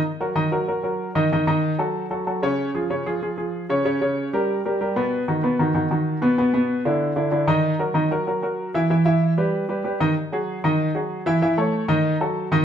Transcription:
grand piano
0.20 F#3 F#4 A#4
0.35 D#3 D#4 D#5
0.52 F#3 F#4 A#4
0.68 F#3 F#4 A#4
0.83 F#3 F#4 A#4
1.15 D#3 D#4 D#5
1.32 D#3 D#4 D#5
1.47 D#3 D#4 D#5
1.78 F#3 F#4 A4
2.10 F#3 F#4 A4
2.27 F#3 F#4 A4
2.42 C#3 C#4 C#5
2.75 F3 F4 G#4
2.90 C#3 C#4 C#5
3.06 F3 F4 G#4
3.22 F3 F4 G#4
3.37 F3 F4 G#4
3.69 C#3 C#4 C#5
3.85 C#3 C#4 C#5
4.01 C#3 C#4 C#5
4.33 G3 G4 A#4
4.65 G3 G4 A#4
4.81 G3 G4 A#4
4.96 B2 B3 B4
5.28 D#3 D#4 F#4
5.43 B2 B3 B4
5.59 D#3 D#4 F#4
5.74 D#3 D#4 F#4
5.91 D#3 D#4 F#4
6.22 B2 B3 B4
6.38 B2 B3 B4
6.53 B2 B3 B4
6.85 D3 D4 E4
7.16 D3 D4 E4
7.32 D3 D4 E4
7.47 D#3 D#4 D#5
7.79 F#3 F#4 A#4
7.94 D#3 D#4 D#5
8.11 F#3 F#4 A#4
8.27 F#3 F#4 A#4
8.42 F#3 F#4 A#4
8.74 E3 E4 E5
8.90 E3 E4 E5
9.05 E3 E4 E5
9.38 G3 G4 B4
9.69 G3 G4 B4
9.84 G3 G4 B4
10.00 D#3 D#4 D#5
10.32 F#3 F#4 G#4
10.64 D#3 D#4 D#5
10.95 F#3 F#4 G#4
11.26 E3 E4 E5
11.42 E3 E4 E5
11.57 A3 A4 C#5
11.88 D#3 D#4 D#5
12.21 F#3 F#4 A4
12.52 D#3 D#4 D#5

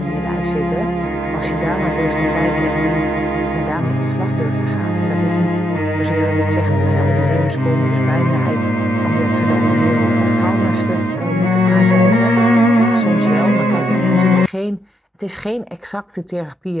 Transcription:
cello
0.05 C#2 F3 F4 G#4
1.03 D#3
3.79 G#2 C3 D#4
4.82 F3
5.75 G2 D#3 A#4
6.68 C#3
7.56 G#2 C3 D#4 C5
8.46 A#2
11.21 A#2 F#3 C#4 C#5
11.45 F#4
11.68 A#4
11.91 C#5
12.12 A#3 A#4
12.37 F#4
12.57 C#4
12.80 F#4
13.02 C3 G#3 D#4
13.26 F#4
13.49 C5
13.72 F#4
13.87 G#3
13.93 F#3 D#4 C5
14.17 F#4
14.38 C5

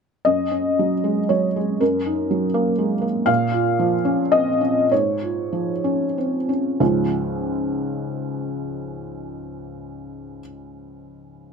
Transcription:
felt piano
0.25 F#2 D#5
0.51 C#4
0.79 F#3
1.04 G#3
1.29 F#3 C#5
1.56 G#3
1.81 F#2 A#4
2.06 D#4
2.31 F#3
2.54 A#3
2.78 G#3
3.02 A#3
3.26 A#2 F5
3.52 F4
3.79 F3
4.05 C#4
4.32 C4 D#5
4.61 C#4
4.92 G#2 C#5
5.22 F4
5.53 F3
5.84 C#4
6.18 C4
6.49 C#4
6.80 C#2 G#2 F3 G#3 C#4 F4

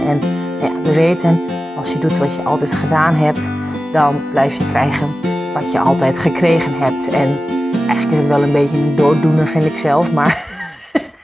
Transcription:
steel-string acoustic guitar
Already playing: G4
0.00 C4 E4
0.21 F3 C4 F4 A4
0.60 C4 F4 A4
0.84 F3 C4 F4 A4
1.23 C4 F4 A4
1.48 F3 C4 F4 A4
1.86 C4 F4 A4
2.09 F3 C4 F4 A4
2.48 C4 F4 A4
2.71 G2 D3 G3 B3 D4 B4
3.10 G3 B3 D4 B4
3.35 G2 D3 G3 B3 D4 B4
3.74 G3 B3 D4 B4
3.98 G3 B3 D4 B4
4.35 G3 B3 D4 B4
4.60 G2 D3 G3 B3 D4 B4
4.98 G3 B3 D4 B4
5.23 F3 C4 F4 A4
5.61 C4 F4 A4
5.85 F3 C4 F4 A4
6.24 C4 F4 A4
6.48 F3 C4 F4 A4
6.86 C4 F4 A4
7.10 F3 C4 F4 A4
7.48 C4 F4 A4
7.73 C3 G3 A#3 E4 A#4
8.11 A#3 E4 A#4
8.35 G3 A#3 E4 A#4
8.74 A#3 E4 A#4
8.98 C3 G3 A#3 E4 A#4
9.37 A#3 E4 A#4
9.61 G3 A#3 E4 A#4
10.00 A#3 E4 A#4
10.25 D3 A3 D4 F#4 A4

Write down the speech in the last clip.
En nou ja, we weten, als je doet wat je altijd gedaan hebt, dan blijf je krijgen wat je altijd gekregen hebt. En eigenlijk is het wel een beetje een dooddoener, vind ik zelf. Maar